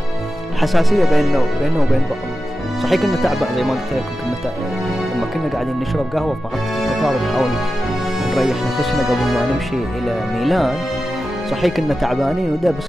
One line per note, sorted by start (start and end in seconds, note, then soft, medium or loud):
0.00 0.54 A2 medium
0.00 0.36 E3 medium
0.00 0.47 E3 loud
0.00 0.51 E3 medium
0.00 0.52 E3 medium
0.00 0.20 C#4 medium
0.00 0.51 E4 medium
0.00 0.51 A4 medium
0.00 2.62 A4 medium
0.00 0.48 C#5 loud
0.00 0.56 C#5 medium
0.00 0.52 E5 loud
0.00 2.62 A5 medium
0.18 0.26 A1 medium
0.18 0.26 C#4 medium
0.18 0.56 C#4 medium
0.18 0.26 E4 medium
0.38 0.56 E3 medium
0.50 0.59 A1 medium
0.50 2.53 D#3 medium
0.50 1.52 F#3 loud
0.50 1.52 F#3 medium
0.50 0.58 B3 medium
0.50 0.59 D#4 medium
0.50 1.54 F#4 loud
0.50 1.53 F#4 loud
0.50 1.54 A4 loud
0.50 2.54 B4 loud
0.50 1.51 F#5 loud
0.55 2.62 A2 medium
0.71 2.62 A3 medium
0.84 0.92 A1 medium
0.84 0.93 B3 medium
0.84 2.41 B3 medium
0.84 0.93 D#4 medium
1.05 1.37 D#4 medium
1.18 1.26 A1 medium
1.18 1.28 B3 medium
1.18 1.27 D#4 medium
1.38 2.21 D#4 medium
1.51 1.60 A1 medium
1.51 1.85 E3 loud
1.51 1.86 E3 medium
1.51 1.62 B3 medium
1.51 1.62 D#4 medium
1.51 1.87 E4 medium
1.51 1.86 E4 medium
1.51 1.87 G#4 medium
1.51 1.86 D#5 medium
1.51 1.85 E5 loud
1.70 3.75 B5 medium
1.85 1.93 A1 loud
1.85 2.58 F#3 medium
1.85 2.57 F#3 medium
1.85 1.96 B3 medium
1.85 1.96 D#4 medium
1.85 2.57 F#4 medium
1.85 2.58 F#4 medium
1.85 2.55 A4 medium
1.85 2.61 D#5 medium
1.85 2.58 F#5 loud
2.05 3.24 B4 medium
2.22 2.30 A1 medium
2.22 2.31 B3 medium
2.22 2.61 D#4 medium
2.22 2.31 D#4 medium
2.42 4.59 B3 medium
2.56 2.66 G#1 medium
2.56 4.58 G#2 medium
2.56 6.35 E3 loud
2.56 3.23 B3 loud
2.56 3.25 B3 loud
2.56 2.67 D4 medium
2.56 3.26 B4 loud
2.56 3.23 B4 loud
2.56 3.23 D5 loud
2.56 4.27 D5 loud
2.56 3.23 B5 loud
2.60 2.68 E4 medium
2.77 4.59 G#3 medium
2.91 2.99 G#1 medium
2.91 3.00 D4 medium
2.91 4.39 D4 medium
2.91 3.01 E4 medium
3.09 4.23 E4 medium
3.22 3.32 G#1 medium
3.22 3.40 G#3 loud
3.22 3.41 G#3 loud
3.22 3.33 D4 medium
3.22 3.41 G#4 loud
3.22 3.43 G#4 loud
3.22 3.42 B4 loud
3.22 3.41 G#5 loud
3.26 3.34 E4 medium
3.40 3.57 A3 loud
3.40 3.58 A4 loud
3.40 3.58 C#5 loud
3.40 3.57 A5 loud
3.56 3.65 G#1 medium
3.56 3.73 G#3 loud
3.56 3.66 D4 medium
3.56 3.66 E4 medium
3.56 3.75 G#4 loud
3.56 3.74 B4 loud
3.56 3.74 G#5 loud
3.60 3.90 E5 medium
3.72 3.90 F#3 loud
3.72 3.91 F#3 medium
3.72 3.91 F#4 loud
3.72 3.91 F#4 medium
3.72 3.90 A4 medium
3.72 3.90 F#5 loud
3.76 4.59 B5 medium
3.89 3.99 G#1 loud
3.89 4.39 E3 loud
3.89 4.56 E3 loud
3.89 4.00 D4 medium
3.89 4.32 E4 loud
3.89 3.99 E4 medium
3.89 4.32 G#4 loud
3.89 4.55 E5 loud
3.89 5.55 E5 medium
3.94 4.57 E4 medium
4.08 4.58 D5 medium
4.23 4.31 G#1 medium
4.23 4.33 D4 medium
4.23 5.05 E4 medium
4.23 4.33 E4 medium
4.40 4.58 D4 medium
4.53 4.63 A1 medium
4.53 6.51 A2 loud
4.53 5.51 F#3 loud
4.53 4.64 C#4 medium
4.53 4.64 E4 medium
4.53 5.48 F#4 loud
4.53 5.48 A4 loud
4.53 6.46 C#5 loud
4.53 5.52 F#5 loud
4.58 5.52 F#4 loud
4.74 6.55 E3 medium
4.86 4.94 A1 medium
4.86 4.96 C#4 medium
4.86 6.36 C#4 medium
4.86 4.96 E4 medium
5.06 5.38 E4 medium
5.18 5.26 A1 medium
5.18 5.29 C#4 medium
5.18 5.29 E4 medium
5.39 6.20 E4 medium
5.53 5.61 A1 loud
5.53 5.61 C#4 medium
5.53 5.61 E4 medium
5.53 5.88 E5 medium
5.72 7.65 C#6 medium
5.84 5.94 A1 loud
5.84 5.93 C#4 medium
5.84 5.92 E4 loud
5.89 6.55 E5 medium
6.05 7.17 C#5 medium
6.18 6.26 A1 medium
6.18 6.26 C#4 medium
6.18 6.26 E4 medium
6.18 6.55 E4 medium
6.37 6.86 C#4 medium
6.50 6.61 A1 loud
6.50 8.55 A2 loud
6.50 7.78 F#3 loud
6.50 7.13 A3 loud
6.50 7.14 A3 loud
6.50 6.58 C#4 medium
6.50 6.59 F#4 loud
6.50 7.19 A4 loud
6.50 7.14 A4 loud
6.50 7.77 C#5 loud
6.50 7.14 C#5 loud
6.50 7.15 A5 loud
6.69 8.54 A3 medium
6.85 6.93 A1 loud
6.85 6.93 C#4 medium
6.85 8.33 C#4 medium
6.85 6.94 F#4 medium
7.03 7.34 F#4 medium
7.17 7.26 A1 loud
7.17 7.82 G#3 loud
7.17 7.83 G#3 loud
7.17 7.26 C#4 medium
7.17 7.26 F#4 medium
7.17 7.83 G#4 loud
7.17 7.82 G#4 loud
7.17 7.85 B4 loud
7.17 7.99 C#5 medium
7.17 7.82 G#5 loud
7.35 8.16 F#4 medium
7.51 7.59 A1 loud
7.51 7.59 C#4 medium
7.51 7.59 F#4 medium
7.51 7.81 F#5 medium
7.66 8.54 C#6 medium
7.81 7.91 A1 loud
7.81 8.51 F#3 loud
7.81 8.50 F#3 loud
7.81 7.92 C#4 medium
7.81 8.52 F#4 loud
7.81 7.91 F#4 medium
7.81 8.52 F#4 loud
7.81 8.52 A4 loud
7.81 8.54 C#5 loud
7.81 8.16 F#5 loud
7.81 9.47 F#5 medium
7.85 8.53 F#3 loud
8.00 8.54 C#5 medium
8.15 8.26 A1 loud
8.15 8.25 C#4 medium
8.15 8.25 F#4 medium
8.15 8.98 F#4 medium
8.15 8.25 G#5 loud
8.25 8.34 F#5 loud
8.34 8.54 C#4 medium
8.34 8.43 E5 loud
8.42 8.51 F#5 loud
8.50 8.60 B1 medium
8.50 10.59 B2 loud
8.50 9.80 F#3 loud
8.50 9.17 B3 loud
8.50 9.16 B3 loud
8.50 8.60 D4 medium
8.50 8.60 F#4 loud
8.50 9.18 B4 loud
8.50 9.15 B4 loud
8.50 9.81 D5 loud
8.50 9.17 D5 loud
8.50 9.14 B5 loud
8.68 10.73 F#3 medium
8.84 8.93 B1 loud
8.84 10.36 B3 medium
8.84 8.93 D4 medium
8.84 8.93 F#4 medium
9.14 9.24 B1 loud
9.14 9.49 G#3 loud
9.14 9.25 D4 medium
9.14 9.25 F#4 medium
9.14 9.50 G#4 loud
9.14 9.49 G#4 loud
9.14 9.52 B4 loud
9.14 9.47 G#5 loud
9.48 9.57 B1 medium
9.48 9.83 E3 medium
9.48 9.83 E3 loud
9.48 9.57 D4 medium
9.48 9.81 E4 medium
9.48 9.82 E4 medium
9.48 9.56 F#4 medium
9.48 9.84 G#4 loud
9.48 9.82 E5 loud
9.48 9.81 F#5 medium
9.65 10.58 D6 medium
9.81 9.90 B1 loud
9.81 10.55 F#3 loud
9.81 10.57 F#3 loud
9.81 9.90 D4 medium
9.81 9.89 F#4 medium
9.81 10.57 F#4 medium
9.81 10.57 B4 loud
9.81 10.57 D5 loud
9.81 10.55 F#5 loud
9.81 11.56 F#5 medium
9.99 10.58 B4 medium
10.17 10.26 B1 medium
10.17 10.26 D4 medium
10.17 10.25 F#4 medium
10.17 11.06 F#4 medium
10.37 10.58 B3 medium
10.55 10.64 C2 medium
10.55 12.67 C3 medium
10.55 11.88 F#3 loud
10.55 11.23 C4 loud
10.55 10.64 D#4 medium
10.55 10.63 F#4 medium
10.55 11.24 C5 loud
10.55 11.23 C5 loud
10.55 11.74 D#5 loud
10.55 11.25 D#5 loud
10.55 11.23 C6 loud
10.74 12.68 F#3 medium
10.90 10.98 C2 medium
10.90 12.45 A3 medium
10.90 10.98 D#4 medium
10.90 10.98 F#4 medium
11.07 12.26 F#4 medium
11.22 11.31 C2 medium
11.22 11.91 G#3 loud
11.22 11.90 G#3 loud
11.22 11.31 D#4 medium
11.22 11.31 F#4 medium
11.22 11.93 G#4 medium
11.22 11.92 G#4 medium
11.22 11.91 C5 loud
11.22 11.91 G#5 loud
11.40 12.07 A4 medium
11.56 11.65 C2 medium
11.56 11.65 D#4 medium
11.56 11.64 F#4 medium
11.56 11.89 F#5 medium
11.73 12.67 D#6 medium
11.89 11.99 C2 medium
11.89 12.61 F#3 medium
11.89 12.63 F#3 medium
11.89 12.37 F#3 medium
11.89 11.98 D#4 medium
11.89 12.60 F#4 medium
11.89 11.99 F#4 medium
11.89 12.38 F#4 medium
11.89 12.37 A4 medium
11.89 12.37 D#5 medium
11.89 12.67 F#5 medium
11.89 12.64 F#5 loud
12.09 12.67 A4 soft
12.26 12.34 C2 medium
12.26 12.36 D#4 medium
12.26 12.67 F#4 medium
12.26 12.35 F#4 medium
12.46 12.67 A3 medium
12.62 12.71 C#2 medium
12.62 12.87 C#3 medium
12.62 12.87 F#3 medium
12.62 12.87 G#3 medium
12.62 12.74 C#4 medium
12.62 12.87 F#4 medium
12.62 12.87 A4 medium
12.62 12.87 C#5 medium
12.62 12.87 F#5 loud
12.82 12.87 C#4 soft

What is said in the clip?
الحساسية بيننا بيننا وبين بعض. صحيح كنا تعبان زي ما قلت لكم كنا تع... لما كنا قاعدين نشرب قهوة في محطة القطار ونحاول نريح نفسنا قبل ما نمشي إلى ميلان صحيح كنا تعبانين وده بس